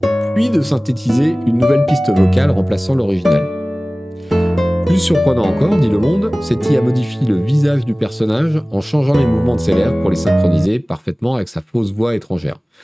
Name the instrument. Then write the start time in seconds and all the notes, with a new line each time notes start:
nylon-string guitar
0.03 G#2 C#5
1.09 B3 E4
1.62 D5
1.88 F#5
2.16 F#2 E5
3.25 A3 D4 D5
4.31 F2 A3 D#4 A4
4.58 C5
4.87 B4
5.15 D5
5.43 E2 G#3 D4 C#5
5.72 A4
6.03 B4
6.33 G#4
6.61 A2 A3 C#4
6.66 A4
9.14 E2 B4
9.71 G#3 E4 C#5
10.27 F#2 D#5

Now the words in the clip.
puis de synthétiser une nouvelle piste vocale remplaçant l'original. Plus surprenant encore, dit Le Monde, cette IA modifie le visage du personnage en changeant les mouvements de ses lèvres pour les synchroniser parfaitement avec sa fausse voix étrangère.